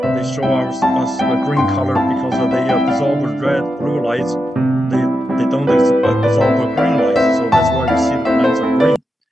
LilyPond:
\new Staff \with { instrumentName = "Grand piano" } { \time 4/4 \key c \major \tempo 4 = 80 << { <c'' e''>8 <e'' g''>8 <f'' a''>8 <e'' g''>8 <g'' c'''>8 <f'' a''>8 <e'' g''>16 <c'' e''>16 <e'' g''>16 <d'' f''>16~ | <d'' f''>2.~ <d'' f''>8 <g' b'>8 | <a' c''>16 <b' d''>16 <c'' e''>8 <d'' f''>16 <b' d''>16 <c'' e''>8 <e'' a''>8 <d'' f''>8 <c'' e''>16 <a' c''>8 <b' d''>16 | } \\ { c8 <g c' e'>8 <g c' e'>8 <g c' e'>8 g,8 <g c' e'>8 <g c' e'>8 <g c' e'>8 | d8 <f b d'>8 <f b d'>8 <f b d'>8 c8 <g c' e'>8 <g c' e'>8 <g c' e'>8 | a,8 <a c' e'>8 <a c' e'>8 <a c' e'>8 e,8 <a c' e'>8 <a c' e'>8 <a c' e'>8 | } >> }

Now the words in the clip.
they show us, us the green color because they absorb red blue lights. They they don't absorb green lights. So that's why we see the plants are green.